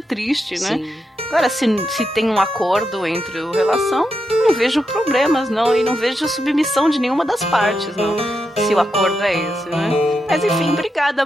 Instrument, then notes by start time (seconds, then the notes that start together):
harpsichord
1.19 A#4
1.39 C5
1.78 C#5
1.98 D#5
2.36 C#5
2.75 C5
3.15 A#4
3.53 A4
3.73 G4
4.11 A#4
4.30 A4
4.49 A#4
4.88 C5
5.07 C#5
5.26 C5
5.65 A4
5.86 A#4
6.24 C5
6.63 C#5
7.41 F3 C5
7.61 G3
7.98 G#3
8.18 A#3 A#4
8.56 G#3 C5
8.94 G3 D5
9.34 F3
9.72 E3
9.91 D3
10.29 F3
10.49 E3 C5
10.67 F3